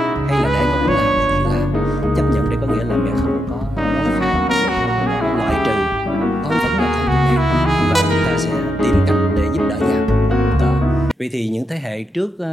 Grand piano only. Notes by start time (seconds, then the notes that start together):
Already playing: G#3 C#4 D#4
0.37 G#3 C#4 D#4
0.58 F3 B3 D4
0.80 F3 B3 D4
0.94 F3 B3 D4
1.45 F3 B3 D4
1.52 F3 B3 D4
1.73 G#3 A#3 D#4
2.02 G#3 A#3 D#4
2.17 G#3 A#3 D#4
2.68 G#3 A#3 D#4
2.89 G#3 C4 C#4
3.11 G#3 C4 C#4
3.26 G#3 C4 C#4
3.76 G3 A#3 C#4
3.83 G3 A#3 C#4
4.05 F#3 A#3 B3 C#4
4.33 F#3 A#3 B3 C#4
4.48 F#3 A#3 B3 C#4
4.98 F#3 A#3 B3 C#4
5.20 G#3 C#4 E4
5.41 G#3 C#4 E4
5.55 G#3 C#4 E4
6.06 G3 C#4 E4
6.13 G3 C#4 E4
6.20 A#3 B3 F#4
6.49 A#3 B3 F#4
6.77 A#3 B3 F#4
7.00 A#3 B3 F#4
7.28 A#3 B3 F#4
7.50 E3 B3 D#4
7.79 E3 B3 D#4
8.01 E3 G#3 A#3 D#4
8.29 E3 G#3 A#3 D#4
8.50 G#3 C#4 D#4
8.79 G#3 C#4 D#4
9.08 G#3 C#4 D#4
9.30 G#3 C#4 D#4
9.58 G#3 C#4 D#4
9.80 A3 C#4 F#4
10.08 A3 C#4 F#4
10.30 A#3 C4 F#4
10.59 A#3 C4 F#4
10.81 B3 D#4 E4